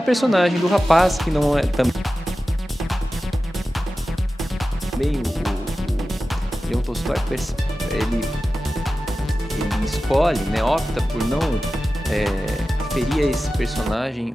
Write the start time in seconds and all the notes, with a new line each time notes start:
Already playing: riser
0.14 A3
0.25 C#3
0.35 E4
0.46 F#3
0.57 A3, snare
0.67 snare
0.77 kick, closed hi-hat, crash, shaker
0.88 E3, closed hi-hat, high bongo, shaker
0.99 E1 F#3, open hi-hat, shaker
1.10 E1, closed hi-hat, shaker
1.20 E3, kick, clap, closed hi-hat, high bongo, shaker
1.31 E1 F#3, closed hi-hat, shaker
1.42 E1, open hi-hat, high bongo, shaker
1.52 E1 E3, closed hi-hat, shaker
1.63 F#3, kick, closed hi-hat, shaker
1.74 closed hi-hat, high bongo, shaker
1.84 E2 E3, open hi-hat, shaker
1.94 E1 F#3, closed hi-hat, high bongo, shaker
2.05 kick, clap, closed hi-hat, shaker
2.16 E3, closed hi-hat, shaker
2.27 D1 F#3, open hi-hat, high bongo, shaker
2.37 D1, closed hi-hat, shaker
2.48 E3, kick, closed hi-hat, high bongo, shaker
2.58 F#3, closed hi-hat, shaker
2.69 E1, open hi-hat, shaker
2.80 E1 E3, closed hi-hat, high bongo, shaker
2.90 F#3, kick, clap, closed hi-hat, shaker
3.01 D1, closed hi-hat, high bongo, shaker
3.12 D1 E3, open hi-hat, shaker
3.22 D1 F#3, closed hi-hat, shaker
3.33 kick, closed hi-hat, high bongo, shaker
3.44 E3, closed hi-hat, shaker
3.54 E1 F#3, open hi-hat, high bongo, shaker
3.65 E1, closed hi-hat, shaker
3.75 E3, kick, clap, closed hi-hat, shaker
3.86 F#3, closed hi-hat, high bongo, shaker
3.97 E1, open hi-hat, shaker
4.06 E1 E3, closed hi-hat, high bongo, shaker
4.18 F#3, kick, closed hi-hat, shaker
4.29 closed hi-hat, shaker
4.39 E1 E3, open hi-hat, high bongo, shaker
4.50 E1 F#3, closed hi-hat, shaker
4.61 kick, clap, closed hi-hat, high bongo, shaker
4.71 E1 E3, closed hi-hat, shaker
4.81 E1 F#3, open hi-hat, shaker
4.93 E1, closed hi-hat, high bongo, shaker
5.03 E3, kick, closed hi-hat, shaker
5.14 F#3, closed hi-hat, high bongo, shaker
5.25 E2, open hi-hat, shaker
5.35 E1 E3, closed hi-hat, shaker
5.46 F#3, kick, clap, closed hi-hat, high bongo, shaker
5.55 closed hi-hat, shaker
5.67 D1 E3, open hi-hat, high bongo, shaker
5.77 D1 F#3, closed hi-hat, shaker
5.88 kick, closed hi-hat, shaker
5.99 E3, closed hi-hat, high bongo, shaker
6.10 E1 F#3, open hi-hat, shaker
6.20 E1, closed hi-hat, high bongo, shaker
6.31 E3, kick, clap, closed hi-hat, shaker
6.41 D1 F#3, closed hi-hat, shaker
6.52 D1, open hi-hat, high bongo, shaker
6.63 D1 E3, closed hi-hat, shaker
6.74 F#3, kick, closed hi-hat, high bongo, shaker
6.84 closed hi-hat, shaker
6.95 E1 E3, open hi-hat, shaker
7.05 E1 E4, closed hi-hat, high bongo, shaker
7.16 F#3, kick, clap, closed hi-hat, shaker
7.26 E3, closed hi-hat, high bongo, shaker
7.37 E1 E3, open hi-hat, shaker
7.48 E1, closed hi-hat, shaker
7.58 D3 A5, kick, closed hi-hat, ride, shaker
7.69 D3 D5, closed hi-hat, high bongo, shaker
7.80 D1 E3 D5, open hi-hat, ride, shaker
7.90 D1 D3 D5, closed hi-hat, shaker
8.01 A5, kick, clap, closed hi-hat, ride, high bongo, shaker
8.12 D1 E3 D5, closed hi-hat, shaker
8.22 D1 D3 D5, open hi-hat, ride, high bongo, shaker
8.32 D1 D3 A5, closed hi-hat, shaker
8.44 E3, kick, closed hi-hat, ride, shaker
8.54 D3, closed hi-hat, high bongo, shaker
8.65 D2 D3, open hi-hat, ride, shaker
8.76 D1 E3, closed hi-hat, high bongo, shaker
8.86 D3, kick, clap, closed hi-hat, ride, shaker
8.97 D3, closed hi-hat, shaker
9.08 A1 E3, open hi-hat, ride, high bongo, shaker
9.18 A1 D3, closed hi-hat, shaker
9.29 A5, kick, closed hi-hat, ride, high bongo, shaker
9.39 E3 A4, closed hi-hat, shaker
9.50 D1 D3 A4, open hi-hat, ride, shaker
9.61 D1 D3 A4, closed hi-hat, high bongo, shaker
9.71 E3 A5, kick, clap, closed hi-hat, ride, shaker
9.82 A1 D3 A4, closed hi-hat, high bongo, shaker
9.92 A1 D3 A4, open hi-hat, ride, shaker
10.03 A1 E3 F#5, closed hi-hat, shaker
10.14 D3, kick, closed hi-hat, ride, high bongo, shaker
10.25 D3, closed hi-hat, shaker
10.35 D1 E3, open hi-hat, ride, high bongo, shaker
10.46 D1 D3, closed hi-hat, shaker
10.57 kick, clap, closed hi-hat, ride, shaker
10.67 E3, closed hi-hat, high bongo, shaker
10.78 D1 D3, open hi-hat, ride, shaker
10.88 D1 D3, closed hi-hat, high bongo, shaker
10.99 E3 A5, kick, closed hi-hat, ride, shaker
11.10 D3 D5, closed hi-hat, shaker
11.20 D1 D3 D5, open hi-hat, ride, high bongo, shaker
11.31 D1 E3 D5, closed hi-hat, shaker
11.41 D3 A5, kick, clap, closed hi-hat, ride, high bongo, shaker
11.52 D1 D3 D5, closed hi-hat, shaker
11.63 D1 E3 D5, open hi-hat, ride, shaker
11.74 D1 D3 A5, closed hi-hat, high bongo, shaker
11.84 kick, closed hi-hat, ride, shaker
11.95 E3, closed hi-hat, high bongo, shaker
12.05 D2 D3, open hi-hat, ride, shaker
12.16 D1 D3, closed hi-hat, shaker
12.27 E3, kick, clap, closed hi-hat, ride, high bongo, shaker
12.37 D3, closed hi-hat, shaker
12.48 A1 D3, open hi-hat, ride, high bongo, shaker
12.58 A1 E3, closed hi-hat, shaker
12.69 D3 A5, kick, closed hi-hat, ride, shaker
12.80 D3 D5, closed hi-hat, high bongo, shaker
12.90 D1 E3 D5, open hi-hat, ride, shaker
13.01 D1 D3 D5, closed hi-hat, high bongo, shaker
13.12 A5, kick, clap, closed hi-hat, ride, shaker
13.22 A1 E3 D5, closed hi-hat, shaker
13.33 A1 D3 D5, open hi-hat, ride, high bongo, shaker
13.44 A1 D3 F#5, closed hi-hat, shaker
13.54 E3, kick, closed hi-hat, ride, high bongo, shaker
13.65 D3, closed hi-hat, shaker
13.75 F#1 A3, open hi-hat, ride, shaker
13.86 F#1 C#3, closed hi-hat, high bongo, shaker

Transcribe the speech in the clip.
personagem do rapaz que não é também o, o Leon Tolstói ele ele escolhe, né, opta por não é, aferir a esse personagem